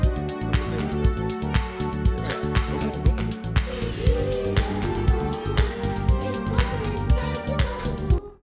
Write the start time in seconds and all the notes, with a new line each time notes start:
0.03 F#3 A3 D4 F#4, kick, closed hi-hat
0.16 D2, closed hi-hat
0.29 D4 F#4, closed hi-hat
0.41 A1, closed hi-hat
0.54 kick, clap, closed hi-hat
0.66 A1, closed hi-hat
0.79 D2 D#4 G4, clap, closed hi-hat
0.92 D2 F#4 A4, closed hi-hat
1.04 kick, closed hi-hat
1.17 A1, closed hi-hat
1.30 closed hi-hat
1.42 D2 G4 A#4, closed hi-hat
1.55 F#4 A4, kick, clap, closed hi-hat
1.67 closed hi-hat
1.80 D2, closed hi-hat
1.93 D2, closed hi-hat
2.05 F#4 A4, kick, closed hi-hat
2.18 A1, closed hi-hat
2.31 clap, closed hi-hat
2.43 D2, closed hi-hat
2.56 kick, clap, closed hi-hat
2.68 D2, closed hi-hat
2.81 D2, closed hi-hat
2.93 D2, closed hi-hat
3.06 kick, closed hi-hat
3.19 A1, clap, closed hi-hat
3.31 closed hi-hat
3.44 A1, closed hi-hat
3.56 kick, clap, closed hi-hat
3.69 closed hi-hat
3.82 A1, closed hi-hat
3.94 A1, closed hi-hat
4.07 G3 A#3 D4 G4, kick, closed hi-hat
4.19 G1, closed hi-hat
4.32 D#4 G4, closed hi-hat
4.45 G2, closed hi-hat
4.57 kick, clap, closed hi-hat
4.70 G2, closed hi-hat
4.82 G1 F4 A4, clap, closed hi-hat
4.95 G1, closed hi-hat
5.08 kick, closed hi-hat
5.20 D2, closed hi-hat
5.33 closed hi-hat
5.45 G1, closed hi-hat
5.58 G4 A#4, kick, clap, closed hi-hat
5.71 closed hi-hat
5.83 G1, closed hi-hat
5.96 G1, closed hi-hat
6.08 G4 C5, kick, closed hi-hat
6.21 G2, closed hi-hat
6.34 closed hi-hat
6.46 G1, closed hi-hat
6.58 G4 A#4, kick, clap, closed hi-hat
6.72 G1, closed hi-hat
6.84 G1, closed hi-hat
6.97 G1, closed hi-hat
7.09 A#4 D5, kick, closed hi-hat
7.22 D2, closed hi-hat
7.35 closed hi-hat
7.47 D2, closed hi-hat
7.60 kick, clap, closed hi-hat
7.73 closed hi-hat
7.85 D2, closed hi-hat
7.98 D2, closed hi-hat
8.10 F3 C4 F4 A4, kick, closed hi-hat